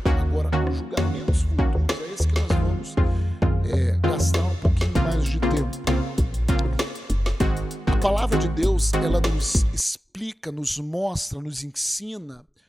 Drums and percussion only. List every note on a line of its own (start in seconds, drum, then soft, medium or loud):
0.05 kick loud
0.67 cross-stick medium
0.97 cross-stick medium
0.97 snare loud
1.28 kick medium
1.59 kick medium
1.89 cross-stick medium
1.89 snare loud
2.36 snare medium
2.50 kick loud
2.97 kick medium
3.42 kick medium
4.34 cross-stick medium
4.34 snare loud
4.65 kick medium
4.81 snare medium
4.95 kick loud
4.95 closed hi-hat medium
5.12 closed hi-hat medium
5.26 closed hi-hat medium
5.57 cross-stick medium
5.57 closed hi-hat medium
5.73 closed hi-hat medium
5.87 cross-stick medium
5.87 snare loud
5.87 closed hi-hat medium
6.18 kick medium
6.18 closed hi-hat medium
6.34 closed hi-hat medium
6.48 kick loud
6.48 closed hi-hat medium
6.79 cross-stick medium
6.79 snare loud
6.79 closed hi-hat medium
6.95 closed hi-hat soft
7.10 closed hi-hat medium
7.26 snare medium
7.40 kick loud
7.40 closed hi-hat medium
7.57 closed hi-hat medium
7.71 closed hi-hat medium
7.87 kick medium
8.02 cross-stick medium
8.02 closed hi-hat medium
8.18 closed hi-hat medium
8.32 closed hi-hat medium
8.63 closed hi-hat medium
8.79 closed hi-hat medium
8.93 closed hi-hat medium
9.24 cross-stick medium
9.24 snare loud
9.24 closed hi-hat medium
9.40 closed hi-hat medium
9.54 kick medium
9.54 closed hi-hat medium